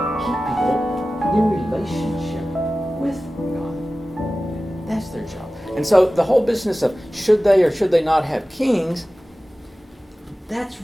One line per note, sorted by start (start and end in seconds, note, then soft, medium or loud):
0.00 1.25 E2 medium
0.00 0.56 A3 medium
0.00 0.56 B3 soft
0.00 0.57 D4 soft
0.00 1.27 E5 medium
0.00 0.57 F#5 medium
0.00 0.46 G#5 medium
0.00 0.33 A5 medium
0.00 0.24 B5 medium
0.00 0.15 C#6 medium
0.00 0.06 D6 medium
0.00 1.27 E6 medium
0.06 0.16 D6 medium
0.15 0.26 C#6 medium
0.24 0.36 B5 medium
0.33 0.47 A5 medium
0.46 0.59 G#5 medium
0.57 1.19 A3 soft
0.57 1.20 B3 soft
0.57 1.20 D4 soft
0.57 1.22 F#5 medium
1.21 1.88 E2 medium
1.21 2.57 G#5 medium
1.90 3.34 E3 soft
1.90 3.34 B3 soft
1.90 3.34 D4 soft
2.55 4.18 E5 medium
3.37 4.15 E3 soft
3.37 4.15 B3 soft
3.37 4.16 D4 soft
4.17 7.76 A1 soft
4.17 7.76 E2 soft
4.17 7.73 A5 medium
5.65 9.22 E4 soft
5.65 9.24 A4 soft
5.69 9.26 C#5 soft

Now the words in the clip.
keep people in relationship with God. That's their job. And so the whole business of should they or should they not have kings, that's